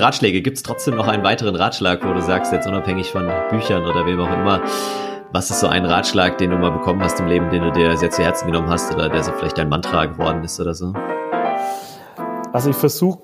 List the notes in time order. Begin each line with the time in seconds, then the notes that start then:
Already playing: D2
0.16 muted upright bass stroke
0.28 E2
0.65 F2 C5
0.92 D5
1.02 G2 G#3 C4 D4 G4
1.27 muted upright bass stroke
1.40 A2
1.78 B2
2.01 B3 C4 E4 G4
2.14 G2 G5
2.40 F5
2.52 C2 E5
2.78 G4
2.89 D2 A#4
3.16 D5
3.26 E2 A#3 D4 E4 G4 E5
3.51 D5, muted upright bass stroke
3.64 F2 C5
3.90 B4
4.01 C2 A4
4.24 A3 C4 E4 G4 A4
4.38 D2
4.62 G#3 C4 D4 G4
4.75 E2
5.12 F2
5.50 G2 A3 B3 D4 F4
5.86 E2 G3 B3 D4 E4
6.25 F2 C4 E4 G4 C5
6.49 G3 B3 D4 E4
6.62 G2 B3 E4 G4 B4
6.88 D#4 D#5
6.99 E2 G#3 B3 C4 D4 E4 B4 C5 E5
7.36 C2 C4 E4 G#4 C5
7.60 G#3 B3 C4 E4
7.74 B1 B3 E4 G#4 B4
8.00 D#4 D#5
8.12 A1 E4 B4 C5 E5
8.48 B1 C4 G4 A4 C5
8.73 G3 B3 C4 E4
8.85 C2 A#3 A#4
9.10 G3 B3 C#4 D#4 E4 D#5
9.21 A2 G4 A4 C#5
9.26 C#4
9.58 G2
9.83 G3 B3 C#4 F#4
9.95 F#2
10.19 F3 A#3 C4 D#4
10.33 G#2
10.70 F2
10.94 F3 A#3 C4 D#4
11.07 D#2 D#4 A#4 C5 D#5
11.32 F3 A3 B3 E4 F4 A#4 C5 F5
11.44 G1 G4 D5 E5 G5
11.82 A1
12.18 G1 F3 A3 B3 E4
12.55 C2 E3 G3 B3 D4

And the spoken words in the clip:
Ratschläge. Gibt es trotzdem noch einen weiteren Ratschlag, wo du sagst, jetzt unabhängig von Büchern oder wem auch immer, was ist so ein Ratschlag, den du mal bekommen hast im Leben, den du dir sehr zu Herzen genommen hast oder der so vielleicht dein Mantra geworden ist oder so? Also ich versuche